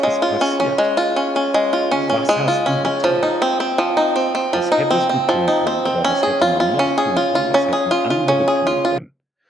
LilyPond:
\new Staff \with { instrumentName = "Five-string banjo" } { \time 4/4 \key des \major \tempo 4 = 80 <aes des' f'>16 f'16 des'16 des'16 aes16 f'16 des'16 des'16 aes16 f'16 des'16 des'16 aes16 f'16 des'16 des'16 | f16 ees'16 c'16 c'16 f16 ees'16 c'16 c'16 f16 ees'16 c'16 c'16 f16 ees'16 c'16 c'16 | des'16 aes'16 f'16 f'16 des'16 aes'16 f'16 f'16 des'16 aes'16 f'16 f'16 des'16 aes'16 f'16 f'16 | }